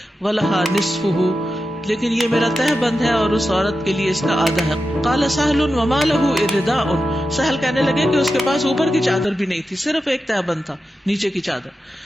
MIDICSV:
0, 0, Header, 1, 4, 480
1, 0, Start_track
1, 0, Key_signature, 2, "major"
1, 0, Tempo, 476190
1, 422, Time_signature, 4, 2, 24, 8
1, 9318, End_track
2, 0, Start_track
2, 0, Title_t, "Analog synth pad"
2, 0, Program_c, 0, 89
2, 422, Note_on_c, 0, 38, 79
2, 422, Note_on_c, 0, 57, 72
2, 422, Note_on_c, 0, 69, 87
2, 423, Note_on_c, 0, 50, 72
2, 423, Note_on_c, 0, 64, 73
2, 8062, Note_off_c, 0, 38, 0
2, 8062, Note_off_c, 0, 50, 0
2, 8062, Note_off_c, 0, 57, 0
2, 8062, Note_off_c, 0, 64, 0
2, 8062, Note_off_c, 0, 69, 0
2, 8102, Note_on_c, 0, 59, 72
2, 8103, Note_on_c, 0, 47, 82
2, 8103, Note_on_c, 0, 66, 76
2, 8104, Note_on_c, 0, 62, 76
2, 8104, Note_on_c, 0, 78, 88
2, 9318, Note_off_c, 0, 47, 0
2, 9318, Note_off_c, 0, 59, 0
2, 9318, Note_off_c, 0, 62, 0
2, 9318, Note_off_c, 0, 66, 0
2, 9318, Note_off_c, 0, 78, 0
2, 9318, End_track
3, 0, Start_track
3, 0, Title_t, "Felt piano"
3, 0, Program_c, 1, 0
3, 411, Note_on_c, 1, 52, 86
3, 419, Note_on_c, 1, 57, 78
3, 427, Note_on_c, 1, 62, 77
3, 436, Note_on_c, 1, 64, 93
3, 607, Control_c, 1, 64, 127
3, 1108, Note_off_c, 1, 52, 0
3, 1112, Note_off_c, 1, 57, 0
3, 1116, Note_off_c, 1, 62, 0
3, 1120, Note_off_c, 1, 64, 0
3, 1130, Note_on_c, 1, 52, 69
3, 1138, Note_on_c, 1, 57, 60
3, 1146, Note_on_c, 1, 62, 61
3, 1154, Note_on_c, 1, 64, 72
3, 2308, Note_off_c, 1, 52, 0
3, 2311, Note_off_c, 1, 57, 0
3, 2316, Note_off_c, 1, 62, 0
3, 2320, Note_off_c, 1, 64, 0
3, 2332, Note_on_c, 1, 52, 88
3, 2340, Note_on_c, 1, 57, 78
3, 2348, Note_on_c, 1, 62, 80
3, 2356, Note_on_c, 1, 64, 97
3, 3029, Note_off_c, 1, 52, 0
3, 3033, Note_off_c, 1, 57, 0
3, 3037, Note_off_c, 1, 62, 0
3, 3040, Note_off_c, 1, 64, 0
3, 3058, Note_on_c, 1, 52, 77
3, 3062, Note_on_c, 1, 57, 71
3, 3066, Note_on_c, 1, 62, 71
3, 3070, Note_on_c, 1, 64, 84
3, 3181, Note_off_c, 1, 52, 0
3, 3183, Note_off_c, 1, 57, 0
3, 3185, Note_off_c, 1, 62, 0
3, 3187, Note_off_c, 1, 64, 0
3, 4250, Note_on_c, 1, 52, 83
3, 4258, Note_on_c, 1, 57, 79
3, 4267, Note_on_c, 1, 62, 80
3, 4275, Note_on_c, 1, 64, 93
3, 4948, Note_off_c, 1, 52, 0
3, 4952, Note_off_c, 1, 57, 0
3, 4956, Note_off_c, 1, 62, 0
3, 4960, Note_off_c, 1, 64, 0
3, 4971, Note_on_c, 1, 52, 70
3, 4979, Note_on_c, 1, 57, 62
3, 4987, Note_on_c, 1, 62, 60
3, 4995, Note_on_c, 1, 64, 73
3, 6148, Note_off_c, 1, 52, 0
3, 6152, Note_off_c, 1, 57, 0
3, 6156, Note_off_c, 1, 62, 0
3, 6160, Note_off_c, 1, 64, 0
3, 6171, Note_on_c, 1, 52, 87
3, 6179, Note_on_c, 1, 57, 84
3, 6187, Note_on_c, 1, 62, 80
3, 6195, Note_on_c, 1, 64, 100
3, 6868, Note_off_c, 1, 52, 0
3, 6872, Note_off_c, 1, 57, 0
3, 6876, Note_off_c, 1, 62, 0
3, 6880, Note_off_c, 1, 64, 0
3, 6896, Note_on_c, 1, 52, 79
3, 6900, Note_on_c, 1, 57, 70
3, 6904, Note_on_c, 1, 62, 69
3, 6908, Note_on_c, 1, 64, 85
3, 7020, Note_off_c, 1, 52, 0
3, 7022, Note_off_c, 1, 57, 0
3, 7024, Note_off_c, 1, 62, 0
3, 7026, Note_off_c, 1, 64, 0
3, 7857, Note_on_c, 1, 52, 81
3, 7861, Note_on_c, 1, 57, 72
3, 7865, Note_on_c, 1, 62, 72
3, 7869, Note_on_c, 1, 64, 87
3, 8071, Note_off_c, 1, 52, 0
3, 8073, Note_off_c, 1, 57, 0
3, 8075, Note_off_c, 1, 62, 0
3, 8077, Note_off_c, 1, 64, 0
3, 8090, Note_on_c, 1, 47, 89
3, 8097, Note_on_c, 1, 54, 79
3, 8103, Note_on_c, 1, 59, 82
3, 8109, Note_on_c, 1, 62, 80
3, 8114, Control_c, 1, 64, 0
3, 8115, Note_on_c, 1, 66, 95
3, 8284, Control_c, 1, 64, 127
3, 8788, Note_off_c, 1, 47, 0
3, 8791, Note_off_c, 1, 54, 0
3, 8794, Note_off_c, 1, 59, 0
3, 8797, Note_off_c, 1, 62, 0
3, 8800, Note_off_c, 1, 66, 0
3, 8811, Note_on_c, 1, 47, 68
3, 8816, Note_on_c, 1, 54, 61
3, 8823, Note_on_c, 1, 59, 64
3, 8829, Note_on_c, 1, 62, 62
3, 8835, Note_on_c, 1, 66, 76
3, 9318, Note_off_c, 1, 47, 0
3, 9318, Note_off_c, 1, 54, 0
3, 9318, Note_off_c, 1, 59, 0
3, 9318, Note_off_c, 1, 62, 0
3, 9318, Note_off_c, 1, 66, 0
3, 9318, End_track
4, 0, Start_track
4, 0, Title_t, "Drums"
4, 663, Note_on_c, 9, 26, 59
4, 763, Note_off_c, 9, 26, 0
4, 783, Note_on_c, 9, 26, 68
4, 883, Note_off_c, 9, 26, 0
4, 2223, Note_on_c, 9, 26, 54
4, 2323, Note_off_c, 9, 26, 0
4, 2583, Note_on_c, 9, 26, 59
4, 2684, Note_off_c, 9, 26, 0
4, 2703, Note_on_c, 9, 26, 66
4, 2804, Note_off_c, 9, 26, 0
4, 4502, Note_on_c, 9, 26, 59
4, 4603, Note_off_c, 9, 26, 0
4, 4622, Note_on_c, 9, 26, 75
4, 4723, Note_off_c, 9, 26, 0
4, 6062, Note_on_c, 9, 26, 54
4, 6162, Note_off_c, 9, 26, 0
4, 6422, Note_on_c, 9, 26, 62
4, 6523, Note_off_c, 9, 26, 0
4, 6542, Note_on_c, 9, 26, 75
4, 6643, Note_off_c, 9, 26, 0
4, 8342, Note_on_c, 9, 26, 63
4, 8443, Note_off_c, 9, 26, 0
4, 8462, Note_on_c, 9, 26, 74
4, 8562, Note_off_c, 9, 26, 0
4, 9318, End_track
0, 0, End_of_file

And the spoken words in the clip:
ولہ نصف ہو لیکن یہ میرا تہ بند ہے اور اس عورت کے لیے اس کا آدھا ہے کالا سہل ان وما لہو اردا ان سہل کہنے لگے کہ اس کے پاس اوپر کی چادر بھی نہیں تھی، صرف ایک تہ بند تھا، نیچے کی چادر۔